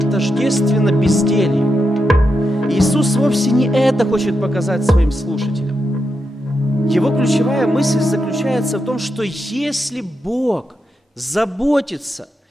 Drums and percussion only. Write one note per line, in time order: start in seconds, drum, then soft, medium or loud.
0.01 closed hi-hat soft
0.57 closed hi-hat medium
0.71 closed hi-hat soft
1.06 low conga medium
1.27 closed hi-hat soft
1.41 closed hi-hat soft
1.96 closed hi-hat soft
2.10 kick loud
2.10 cross-stick medium
2.10 closed hi-hat soft
2.66 closed hi-hat soft
2.80 closed hi-hat soft
2.80 low conga medium
3.36 closed hi-hat soft
3.50 closed hi-hat soft
4.05 closed hi-hat soft
4.19 closed hi-hat soft
4.75 closed hi-hat soft
4.89 kick medium
4.89 cross-stick medium
5.45 closed hi-hat soft
5.59 closed hi-hat soft
6.15 closed hi-hat soft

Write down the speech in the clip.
тождественно безделию. Иисус вовсе не это хочет показать своим слушателям. Его ключевая мысль заключается в том, что если Бог заботится